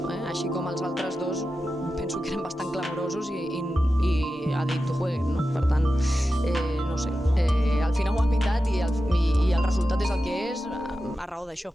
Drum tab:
HH |--------|---o----|--------|---o----|
CP |----x---|----x---|----x---|----x---|

HH |x-xxxxx-|x-xo----|
CP |----x---|--------|